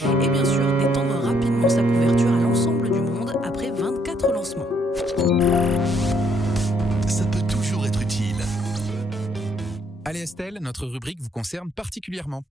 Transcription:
<<
  \new Staff \with { instrumentName = "Upright piano" } { \time 4/4 \key f \minor \tempo 4 = 43 \tuplet 3/2 { g,8 g8 des'8 g'8 des''8 g'8 g,8 g8 des'8 g'8 des''8 g'8 } | <f, f c' f' g' f''>1 | }
  \new Staff \with { instrumentName = "Cello" } { \clef bass \time 4/4 \key f \minor des4 bes,4. r4. | aes,1 | }
>>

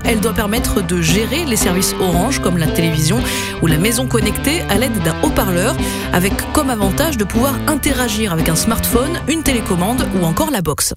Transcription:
<<
  \new Staff \with { instrumentName = "Transistor combo organ" } { \time 4/4 \key d \mixolydian \tempo 4 = 115 <a' d'' fis''>1 | <g' c'' g''>1~ | <g' c'' g''>1 | <a' d'' fis''>1~ |
<a' d'' fis''>1 | }
  \new Staff \with { instrumentName = "Distorted electric guitar" } { \clef bass \time 4/4 \key d \mixolydian <f, f>4 <c c'>8 d,8 <d, d>4 <g, g>4 | <c c'>8. c16 <a a'>8 c16 c16 <g g'>8. c16 <c c'>8 c16 c16 | <d d'>4 <a, a>8 <e e'>8 <d d'>16 <c c'>8. <g g'>8 <c c'>8 | <d, d>8. d,16 <c c'>8 d,16 d,16 <a, a>8. d,16 <d, d>8 d,16 d,16 |
<f, f>4 <c c'>8 d,8 <d, d>4 <g, g>4 | }
  \new Staff \with { instrumentName = "Picked electric bass" } { \clef bass \time 4/4 \key d \mixolydian f,,4 c,8 d,,8 d,,4 g,,4 | c,8. c,16 a,8 c,16 c,16 g,8. c,16 c,8 c,16 c,16 | d,4 a,,8 e,8 d,16 c,8. g,8 c,8 | d,,8. d,,16 c,8 d,,16 d,,16 a,,8. d,,16 d,,8 d,,16 d,,16 |
f,,4 c,8 d,,8 d,,4 g,,4 | }
  \new DrumStaff \with { instrumentName = "Drums" } \drummode { \time 4/4 <hho bd sn>4 <hho bd sn>4 <hho bd sn>4 <hho bd sn>4 | <hho bd sn>4 <hho bd sn>4 <hho bd sn>4 <hho bd sn>4 | <hho bd sn>4 <hho bd sn>4 <hho bd sn>4 <hho bd sn>4 | <hho bd sn>4 <hho bd sn>4 <hho bd sn>4 <hho bd sn>4 |
<hho bd sn>4 <hho bd sn>4 <hho bd sn>4 <hho bd sn>4 | }
>>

